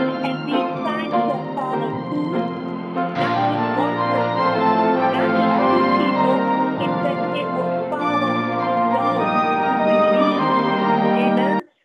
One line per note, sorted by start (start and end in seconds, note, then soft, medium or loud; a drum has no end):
0.00 0.74 D#3 medium
0.00 1.28 F3 medium
0.00 0.74 A3 medium
0.00 0.54 C4 medium
0.00 0.61 C4 medium
0.00 0.74 D#4 medium
0.00 0.51 F4 medium
0.00 0.41 C5 medium
0.00 0.74 D#5 medium
0.00 0.13 C6 medium
0.00 0.22 C6 medium
0.13 0.62 D#2 medium
0.13 0.31 F5 medium
0.13 0.51 F6 medium
0.23 0.74 C6 medium
0.42 0.73 C5 medium
0.51 0.61 C4 medium
0.51 0.61 F4 medium
0.51 1.01 F4 medium
0.51 0.61 A4 medium
0.51 0.61 C5 medium
0.51 0.60 D#6 medium
0.62 0.74 C4 soft
0.71 1.22 D2 medium
0.71 1.34 D3 medium
0.71 1.30 A#3 medium
0.71 1.11 D6 medium
0.83 1.41 A#3 medium
0.92 1.34 D4 medium
1.02 1.34 F4 soft
1.11 1.21 A#3 medium
1.11 1.21 F4 medium
1.11 1.21 A#4 medium
1.11 2.23 A#4 medium
1.11 1.21 D5 medium
1.11 1.32 C6 medium
1.22 1.34 D5 medium
1.31 1.82 D#2 medium
1.31 1.94 D#3 medium
1.31 1.92 G3 medium
1.31 2.95 C4 medium
1.31 1.93 A#5 medium
1.42 2.56 A#3 soft
1.52 2.13 C4 soft
1.62 1.81 G4 soft
1.71 1.81 A#3 medium
1.71 1.81 G4 medium
1.71 1.81 A#4 medium
1.71 1.81 C5 medium
1.71 2.33 C5 medium
1.83 1.94 G4 soft
1.92 2.44 F1 medium
1.92 2.43 F2 medium
1.92 2.50 F2 medium
1.92 2.54 F3 medium
1.92 2.53 A#3 soft
1.92 2.93 C6 medium
2.03 2.64 F4 soft
2.14 2.74 C4 soft
2.24 2.44 A#4 soft
2.33 2.43 A#3 medium
2.33 2.43 F4 medium
2.33 2.44 A#4 medium
2.33 2.44 C5 medium
2.45 2.56 A#4 soft
2.54 3.05 F1 medium
2.54 3.05 F2 medium
2.54 4.15 F3 medium
2.54 2.95 A3 medium
2.66 3.35 F4 soft
2.75 3.17 C4 soft
2.86 3.05 A4 soft
2.95 3.04 C4 medium
2.95 3.04 F4 medium
2.95 3.04 A4 medium
2.95 3.05 C5 medium
2.95 3.18 C5 soft
3.06 3.17 A4 soft
3.15 3.69 A#1 medium
3.15 3.69 A#2 medium
3.15 3.72 A#2 loud
3.15 4.38 A#2 medium
3.15 3.72 F3 medium
3.15 3.35 F3 medium
3.15 3.35 A#3 medium
3.15 3.72 D4 medium
3.15 3.35 D4 medium
3.15 3.35 F4 medium
3.15 3.34 A#4 medium
3.15 4.32 D5 medium
3.15 3.34 F5 loud
3.15 3.34 F5 medium
3.15 concert bass drum medium
3.15 crash medium
3.36 3.56 G3 medium
3.36 3.56 D4 medium
3.36 4.55 F4 medium
3.36 3.57 F4 medium
3.36 3.56 G4 medium
3.36 3.56 D5 medium
3.36 3.44 G5 medium
3.36 3.56 G5 medium
3.47 3.96 A#4 medium
3.55 3.76 A3 medium
3.55 3.76 A#3 medium
3.55 3.76 D4 medium
3.55 3.76 F4 medium
3.55 3.76 A4 medium
3.55 3.76 A#4 medium
3.55 3.86 D5 medium
3.55 3.76 A5 medium
3.55 3.76 A5 loud
3.67 4.84 F5 medium
3.74 4.29 A#1 medium
3.74 4.29 A#2 medium
3.74 4.34 F3 medium
3.74 3.96 A#3 loud
3.74 4.34 D4 medium
3.74 3.96 D4 medium
3.74 3.97 F4 medium
3.74 3.96 A#4 medium
3.74 3.97 D5 medium
3.74 3.96 A#5 medium
3.74 3.97 A#5 loud
3.87 4.38 D5 medium
3.96 4.15 A#3 medium
3.96 4.16 C4 medium
3.96 4.15 D4 medium
3.96 4.15 F4 medium
3.96 4.16 A#4 medium
3.96 4.38 A#4 medium
3.96 4.16 C5 loud
3.96 4.16 C6 loud
3.96 4.17 C6 loud
4.07 4.26 D4 medium
4.16 6.18 F3 medium
4.16 4.26 A#3 medium
4.16 4.36 D4 medium
4.16 4.36 F4 medium
4.16 4.25 A#4 medium
4.16 4.36 D5 medium
4.16 4.35 A#5 medium
4.16 4.36 A#5 loud
4.27 4.38 D4 medium
4.36 4.89 A1 loud
4.36 4.88 A2 medium
4.36 5.59 A2 loud
4.36 5.55 F3 medium
4.36 4.55 A3 medium
4.36 4.55 C4 loud
4.36 5.57 C4 medium
4.36 4.55 F4 medium
4.36 4.55 A4 medium
4.36 4.55 C5 medium
4.36 4.56 C5 loud
4.36 4.95 C5 loud
4.36 4.55 C6 loud
4.36 4.56 C6 loud
4.47 5.25 C4 medium
4.55 4.95 A3 loud
4.55 4.76 C4 medium
4.55 4.76 F4 medium
4.55 4.75 F4 medium
4.55 4.75 A4 medium
4.55 4.95 A4 loud
4.55 4.76 A4 medium
4.55 4.95 A5 loud
4.76 4.96 A3 medium
4.76 4.96 F4 medium
4.76 5.15 F4 medium
4.76 4.95 A4 medium
4.76 4.96 C5 medium
4.85 6.05 F5 medium
4.95 5.50 A1 loud
4.95 5.50 A2 medium
4.95 5.05 G3 loud
4.95 5.16 C4 medium
4.95 5.16 F4 medium
4.95 5.15 G4 loud
4.95 5.16 A4 medium
4.95 5.15 A4 medium
4.95 5.56 C5 loud
4.95 5.15 G5 loud
4.95 5.16 G5 loud
4.95 5.59 C6 medium
5.06 5.59 C5 medium
5.16 5.57 F3 loud
5.16 5.35 A3 medium
5.16 5.35 F4 medium
5.16 5.56 F4 loud
5.16 5.76 F4 medium
5.16 5.35 A4 medium
5.16 5.35 C5 medium
5.16 5.56 F5 loud
5.16 5.58 F5 loud
5.26 5.46 C4 medium
5.36 5.59 A3 medium
5.36 5.57 C4 medium
5.36 5.57 F4 medium
5.36 5.57 A4 medium
5.47 5.59 C4 medium
5.56 6.10 G1 medium
5.56 6.10 G2 loud
5.56 6.18 G2 medium
5.56 6.15 F3 medium
5.56 5.76 G3 medium
5.56 6.15 A#3 medium
5.56 6.17 C4 loud
5.56 5.76 D4 medium
5.56 5.76 G4 medium
5.56 6.17 C5 loud
5.56 6.18 D5 loud
5.56 5.76 D5 medium
5.56 6.15 C6 loud
5.56 6.17 C6 loud
5.67 6.18 D4 medium
5.77 5.97 A#3 medium
5.77 5.97 F4 medium
5.77 5.97 G4 medium
5.77 5.97 F5 medium
5.87 6.97 A#4 medium
5.97 6.17 G3 medium
5.97 6.17 D4 medium
5.97 6.17 G4 medium
5.97 6.18 D5 medium
5.97 6.17 D5 medium
6.06 6.18 F5 medium
6.16 6.69 D#2 medium
6.16 6.70 D#2 medium
6.16 6.78 D#3 medium
6.16 6.76 G3 medium
6.16 6.75 A#3 medium
6.16 6.35 C4 medium
6.16 6.76 C4 medium
6.16 6.36 D#4 medium
6.16 6.76 A#4 medium
6.16 6.36 A#4 medium
6.16 6.36 C5 medium
6.16 6.77 D#5 medium
6.16 6.77 A#5 medium
6.16 6.77 A#5 loud
6.27 6.79 D#4 medium
6.36 6.57 A#3 medium
6.36 6.55 C4 medium
6.36 6.78 G4 medium
6.36 6.57 G4 medium
6.36 6.57 A#4 medium
6.56 6.77 C4 medium
6.56 6.77 D#4 medium
6.56 6.76 A#4 medium
6.56 6.78 C5 medium
6.56 6.79 D#5 medium
6.67 6.79 G5 medium
6.76 7.31 F1 medium
6.76 7.30 F2 medium
6.76 7.34 F2 loud
6.76 7.36 F3 medium
6.76 7.78 F3 medium
6.76 6.96 F3 medium
6.76 7.38 F3 medium
6.76 7.38 A#3 medium
6.76 6.96 D4 medium
6.76 7.79 F4 medium
6.76 6.96 A#4 medium
6.76 7.67 D5 medium
6.76 7.77 F5 medium
6.87 7.48 F4 soft
6.97 7.17 A#3 medium
6.97 7.17 F4 medium
6.97 7.18 F4 medium
6.97 7.40 A#4 medium
6.97 7.18 D5 medium
7.08 7.40 D5 soft
7.18 7.38 F3 medium
7.18 7.38 D4 medium
7.18 7.38 A#4 medium
7.18 7.79 F5 medium
7.29 7.40 A#5 medium
7.37 7.92 F1 medium
7.37 7.92 F2 medium
7.37 7.78 F3 medium
7.37 8.99 F3 medium
7.37 7.79 A3 medium
7.37 7.57 A3 medium
7.37 7.57 C4 medium
7.37 7.57 A4 medium
7.49 8.20 F4 soft
7.59 7.79 F3 medium
7.59 7.78 A3 medium
7.59 7.79 F4 medium
7.59 8.01 A4 medium
7.59 7.79 C5 medium
7.79 8.00 A3 medium
7.79 8.00 C4 medium
7.79 7.99 A4 medium
7.79 8.50 F5 medium
7.90 8.01 A5 medium
7.98 9.15 A#1 medium
7.98 9.15 A#2 medium
7.98 9.22 A#2 medium
7.98 9.15 F3 medium
7.98 9.16 F3 medium
7.98 10.34 A#3 medium
7.98 9.15 A#3 medium
7.98 8.55 D4 medium
7.98 9.15 F4 medium
7.98 10.34 A#4 medium
7.98 8.55 D5 loud
7.98 8.55 D6 medium
7.98 8.56 D6 loud
8.10 8.89 A#3 medium
8.21 8.39 F4 medium
8.31 8.70 A#4 medium
8.40 8.79 F4 medium
8.51 9.21 F5 medium
8.59 8.74 C4 loud
8.59 8.89 C5 medium
8.59 9.21 F5 medium
8.59 9.79 A#5 medium
8.59 8.68 C6 medium
8.59 8.89 C6 medium
8.71 9.48 A#4 medium
8.81 9.21 F4 medium
8.90 8.99 A#3 medium
8.90 9.10 A#3 medium
8.90 8.99 A#4 medium
8.90 8.94 A#5 medium
8.90 9.00 A#5 medium
8.99 9.21 F3 medium
8.99 9.19 D4 loud
8.99 9.19 D5 medium
8.99 9.05 D6 medium
8.99 9.19 D6 loud
9.11 9.29 A#3 medium
9.19 10.35 G1 medium
9.19 10.35 G2 medium
9.19 10.40 G2 medium
9.19 9.77 G3 medium
9.19 11.56 G3 medium
9.19 9.77 A#3 medium
9.19 11.56 D#4 medium
9.19 9.58 D#4 medium
9.19 9.59 D#5 loud
9.19 9.81 G5 loud
9.19 9.58 D#6 loud
9.30 10.08 A#3 medium
9.39 9.58 D#4 medium
9.49 9.89 A#4 medium
9.59 9.79 A#3 medium
9.59 9.98 D#4 medium
9.59 9.78 A#4 loud
9.59 9.78 A#5 medium
9.59 9.78 A#5 loud
9.70 10.77 D#5 medium
9.78 10.37 G3 medium
9.78 10.37 A#3 medium
9.78 10.18 D#4 loud
9.78 10.17 D#5 loud
9.78 10.40 D#5 loud
9.78 10.87 A#5 medium
9.78 10.17 D#6 loud
9.90 10.57 A#4 medium
10.09 10.27 A#3 medium
10.18 11.39 G3 medium
10.18 10.38 D4 loud
10.18 10.38 D5 loud
10.18 10.38 D6 loud
10.18 10.37 D6 loud
10.28 11.60 A#3 medium
10.37 11.57 D#2 loud
10.37 11.58 D#2 medium
10.37 11.60 D#3 loud
10.37 10.97 G3 medium
10.37 11.56 A#3 medium
10.37 10.97 A#3 medium
10.37 10.77 C4 loud
10.37 11.56 A#4 loud
10.37 10.78 C5 loud
10.37 11.00 G5 loud
10.37 10.77 C6 loud
10.48 11.29 D#4 medium
10.58 11.60 A#4 medium
10.68 11.18 G4 medium
10.77 10.97 A#3 loud
10.77 10.98 A#4 loud
10.77 11.08 D#5 medium
10.77 10.98 A#5 medium
10.77 10.98 A#5 loud
10.88 11.60 A#5 medium
10.98 11.59 G3 medium
10.98 11.39 G3 loud
10.98 11.59 A#3 medium
10.98 11.39 G4 loud
10.98 11.60 D#5 loud
10.98 11.39 G5 loud
10.98 11.60 G5 medium
10.98 11.39 G5 loud
11.09 11.60 D#5 medium
11.20 11.60 G4 medium
11.30 11.50 D#4 medium
11.38 11.60 G3 medium
11.38 11.48 A#3 loud
11.38 11.60 A#4 medium
11.38 11.59 A#5 medium
11.38 11.60 A#5 loud
11.51 11.60 D#4 medium